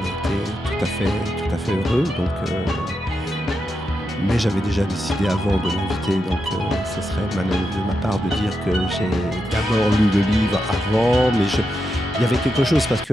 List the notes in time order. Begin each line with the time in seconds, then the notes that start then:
Already playing: E2 E3 G#3 B3 E4 G#4
0.03 E1 E3 B4, closed hi-hat
0.24 E1 B3, kick, snare
0.43 E1 E3, snare, closed hi-hat
0.63 E1 G#3 G#4, kick
0.85 E1 F#4 B4, closed hi-hat
1.04 E1 B3 G#4, kick, snare
1.26 E3 G#4, closed hi-hat
1.45 E1 E2, kick
1.65 E1 E3 B4, closed hi-hat
1.85 E1 B3 C#5, kick, snare
2.05 E1 E3, closed hi-hat
2.10 E5
2.26 E1 G#3, kick
2.46 E1 F#4, closed hi-hat
2.67 E1 B3 C#5, kick, snare
2.87 E1 E3 B4, closed hi-hat
3.07 D#2 D#3 F#3 B3 C#4 F#4 G#4 B4 D#5, kick
3.26 D#2 D#3, closed hi-hat
3.31 B4
3.47 D#2 C#4 B4, kick, snare
3.67 D#2 D#3, snare, closed hi-hat
3.88 D#2 B3, kick
4.06 D#2 F#4, closed hi-hat
4.28 D#2 C#4, kick, snare
4.48 D#3, closed hi-hat
4.68 D#2 D#3, kick
4.88 D#2 D#3, closed hi-hat
5.09 D#2 C#4 G#5, kick, snare
5.24 B5
5.29 D#2 D#3, closed hi-hat
5.38 G#5
5.50 D#2 B3 G#5, kick
5.65 B5
5.70 D#2 F#4, closed hi-hat
5.78 G#5
5.89 D#2 C#4 G#5, kick, snare
6.03 B5
6.10 F#2 D#3, closed hi-hat
6.17 G#5
6.29 E1 E2 E3 G#3 B3 E4 G#4 E5 G#5, kick
6.46 B5
6.50 E1 E3, closed hi-hat
6.60 G#5
6.70 E1 B3 E5, kick, snare
6.89 E1 E3, snare, closed hi-hat
7.09 E1 G#3, kick
7.29 E1 F#4, closed hi-hat
7.49 E1 B3, kick, snare
7.53 G#5
7.70 E3, closed hi-hat
7.90 E1 E2, kick
8.11 E1 E3, closed hi-hat
8.30 E1 B3 F#5, kick, snare
8.50 E1 E3 E5, closed hi-hat
8.71 E1 G#3 F#5, kick
8.90 E1 F#4 A#4 E5, closed hi-hat
9.11 E1 B3, kick, snare
9.31 A#1 E3 G#4, closed hi-hat
9.50 B1 B2 D#3 F#3 G#3 B3 D#4 G#4 B4 D#5 F#5 B5, kick, crash
9.54 F#4
9.62 closed hi-hat
9.72 B2 D#3 F#3 G#3 B3 D#4 F#4, closed hi-hat
9.82 closed hi-hat
9.91 B1 B2 D#3 F#3 G#3 B3 D#4 F#4, kick, snare, closed hi-hat
10.03 closed hi-hat
10.11 B1 B2 D#3 F#3 G#3 B3 D#4 F#4, closed hi-hat
10.23 closed hi-hat
10.32 B1 B2 D#3 F#3 G#3 B3 D#4 F#4 B4, kick, closed hi-hat
10.52 B2 D#3 F#3 G#3 B3 D#4 F#4 C#5, closed hi-hat
10.63 closed hi-hat
10.72 B1 B2 D#3 F#3 G#3 B3 D#4 B4, kick, snare, closed hi-hat
10.76 F#4
10.82 closed hi-hat
10.92 G#1 B2 D#3 F#3 G#3 B3 D#4 F#4, closed hi-hat
11.03 closed hi-hat
11.13 F#1 F#2 C#3 E3 A#3 B3 C#4 E4 F#4 E5 F#5 C#6, kick, closed hi-hat
11.23 closed hi-hat
11.33 F#1 F#2 C#3 E3 A#3 B3 C#4 E4 F#4, closed hi-hat
11.43 closed hi-hat
11.53 F#1 F#2 C#3 E3 A#3 B3 C#4 E4 F#4, kick, snare, closed hi-hat
11.73 F#2 C#3 E3 A#3 B3 C#4 E4 F#4, closed hi-hat
11.93 F#1 F#2 C#3 E3 A#3 B3 C#4 E4 F#4, kick, closed hi-hat
12.13 F#1 F#2 C#3 E3 A#3 B3 C#4 E4 F#4 E5, closed hi-hat
12.34 F#1 F#2 C#3 E3 A#3 B3 C#4 E4 F#4, kick, snare, closed hi-hat
12.54 D#2 F#2 C#3 E3 A#3 B3 C#4 E4 F#4 D#5, closed hi-hat
12.74 E1 E2 B2 E3 F#3 B3 E4 F#4 E5 E6, kick, crash
12.86 closed hi-hat
12.95 E2 B2 E3 F#3 B3 E4 F#4, closed hi-hat